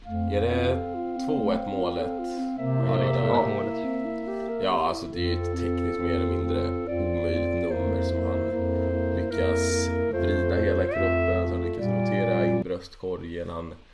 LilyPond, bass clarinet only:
\new Staff \with { instrumentName = "Bass clarinet" } { \clef bass \time 3/4 \key f \major \tempo 4 = 72 f,4 r2 | c4 r2 | f,4 f,4 f,4 | f,4 f,4 f,4 |
f,4 f,4 bes,4 | }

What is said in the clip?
Är det 2-1 målet han Ja, det är gör där? 2 målet. Ja, alltså det är ju ett tekniskt mer eller mindre omöjligt nummer som han lyckas vrida hela kroppen, alltså han lyckas rotera in bröstkorgen, han